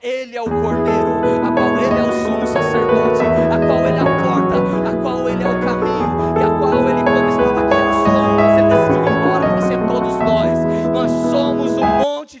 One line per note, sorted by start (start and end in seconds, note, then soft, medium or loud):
0.46 0.66 E2 soft
0.51 0.88 G#4 soft
0.71 0.87 B3 soft
0.71 0.87 E4 soft
0.88 1.17 G#3 soft
0.88 1.23 A4 medium
1.07 1.22 B3 soft
1.07 1.22 E4 soft
1.23 1.51 B2 soft
1.23 1.57 B4 medium
1.42 1.56 B3 soft
1.42 1.57 E4 soft
1.57 1.84 G#3 soft
1.57 1.90 C#5 medium
1.75 1.89 B3 soft
1.75 1.90 E4 soft
1.86 2.05 D#2 soft
1.91 2.58 D#5 medium
2.08 2.23 B3 soft
2.08 2.24 F#4 soft
2.25 2.51 A3 soft
2.42 2.57 B3 soft
2.42 2.56 F#4 soft
2.56 2.83 D#3 soft
2.56 2.89 C#5 medium
2.73 2.88 B3 soft
2.73 2.88 F#4 soft
2.89 3.15 A3 soft
2.89 3.21 B4 medium
3.05 3.20 B3 soft
3.05 3.20 F#4 soft
3.20 3.37 E2 soft
3.20 3.63 E5 medium
3.37 3.52 B3 soft
3.37 3.52 E4 soft
3.53 3.78 G#3 soft
3.62 4.07 D#5 medium
3.69 3.83 B3 soft
3.69 3.84 E4 soft
3.85 4.01 A1 soft
4.01 4.17 C#4 soft
4.01 4.17 F#4 soft
4.06 4.54 C#5 medium
4.18 4.47 F#3 soft
4.37 4.53 C#4 soft
4.37 4.53 F#4 soft
4.54 4.73 B1 soft
4.54 5.27 B4 medium
4.73 4.89 E4 soft
4.73 4.89 G#4 soft
4.92 5.21 B3 soft
5.11 5.26 E4 soft
5.11 5.26 G#4 soft
5.29 5.46 B1 soft
5.45 5.62 D#4 soft
5.45 5.62 F#4 soft
5.45 5.64 C#5 medium
5.62 5.93 B3 soft
5.62 5.82 B4 soft
5.82 5.99 D#4 soft
5.82 5.99 F#4 soft
5.82 6.01 A4 soft
6.00 6.18 E2 soft
6.00 6.18 G#4 medium
6.19 6.35 E4 soft
6.19 6.35 G#4 soft
6.36 6.66 G#3 soft
6.36 6.72 A4 medium
6.56 6.71 E4 soft
6.56 6.71 G#4 soft
6.72 7.00 B2 soft
6.72 7.06 B4 medium
6.90 7.04 E4 soft
6.90 7.05 G#4 soft
7.07 7.33 G#3 soft
7.07 7.39 C#5 medium
7.23 7.38 E4 soft
7.23 7.38 G#4 soft
7.39 7.55 C#2 soft
7.39 7.72 B4 medium
7.57 7.71 E4 soft
7.57 7.71 G#4 soft
7.71 7.99 G#3 soft
7.71 8.05 C#5 medium
7.90 8.04 E4 soft
7.90 8.05 G#4 soft
8.05 8.33 G#2 soft
8.05 8.39 D#5 medium
8.24 8.38 E4 soft
8.24 8.38 G#4 soft
8.38 8.66 G#3 soft
8.38 8.72 E5 medium
8.57 8.71 E4 soft
8.57 8.72 G#4 soft
8.71 8.89 A1 soft
8.71 9.07 B4 medium
8.89 9.05 C#4 soft
8.89 9.05 F#4 soft
9.07 9.36 A3 soft
9.07 9.43 C#5 medium
9.25 9.42 C#4 soft
9.25 9.42 F#4 soft
9.42 9.62 B1 soft
9.42 10.21 D#5 medium
9.62 9.79 C4 soft
9.62 9.80 F#4 soft
9.81 10.13 A3 soft
10.02 10.20 C4 soft
10.02 10.20 F#4 soft
10.21 10.42 E2 soft
10.21 11.44 E5 medium
10.43 10.61 B3 soft
10.43 10.61 E4 soft
10.64 10.96 G#3 soft
10.84 11.02 B3 soft
10.84 11.02 E4 soft
11.04 11.37 B2 soft
11.24 11.42 B3 soft
11.24 11.43 E4 soft
11.45 11.76 G#3 soft
11.65 11.81 B3 soft
11.65 11.81 E4 soft
11.81 12.04 C#2 soft
11.81 12.04 G#4 soft
11.81 12.04 E5 soft
11.81 12.04 G#5 medium